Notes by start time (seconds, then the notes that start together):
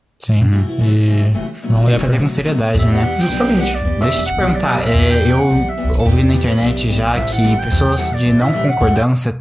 0.52 F#2 C3 E3 A3 E4 F#4
0.67 E3 A3 E4 F#4
0.79 F#2 C3 E3 A3 E4 F#4
1.07 F#2 C3 E3 A3 E4 F#4
1.33 F#2 C3 E3 A3 E4 F#4
1.62 B2 F#3 A3 D#4 F#4
1.78 A3 D#4 F#4
1.92 B2 F#3 A3 D#4 F#4
2.18 B2 F#3 A3 D#4 F#4
2.46 B2 F#3 A3 D#4 F#4
2.74 E2 E3 B3 D4 G4
2.79 E5
2.89 B3 D4 G4 F#5
3.01 E3 B3 D4 G4
3.21 G5
3.29 B1 E3 B3 D4 G4
3.56 E3 B3 D4 G4
3.60 F#5
3.75 D5
3.84 E2 E3 B3 D4 G4
3.99 B3 D4 G4 E5
4.13 E3 B3 D4 G4
4.26 F#5
4.38 B1 E3 B3 D4 G4
4.55 D5
4.67 E3 B3 D4 G4
4.84 E5
4.94 E2 E3 B3 D4 G4
5.09 B3 D4 G4 G5
5.22 E3 B3 D4 G4
5.39 F#5
5.50 B1 E3 B3 D4 G4
5.69 E5
5.78 E3 B3 D4 G4
5.94 B4
5.99 A4
6.04 E2 E3 B3 D4 G4
6.20 B3 D4 G4
6.32 E3 B3 D4 G4
6.47 B4
6.59 B1 E3 B3 D4 E5
6.63 G4
6.88 E3 B3 D4 G4
7.16 A1 E3 G3 C4 E4 A4 E5
7.31 C4 E4 A4 F#5
7.43 E3 G3 C4 E4 A4
7.59 G5
7.70 E2 E3 G3 C4 E4 A4
7.98 E3 G3 C4 E4 A4 F#5
8.13 D5
8.26 A1 E3 G3 C4 E4 A4
8.41 C4 E4 A4 E5
8.54 E3 G3 C4 E4 A4
8.68 F#5
8.80 E2 E3 G3 C4 E4 A4
8.96 G5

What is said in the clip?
Sim. E. Tem olhar que fazer pra... com seriedade, né? Justamente. Deixa eu te perguntar, é, eu ouvi na internet já que pessoas de não concordância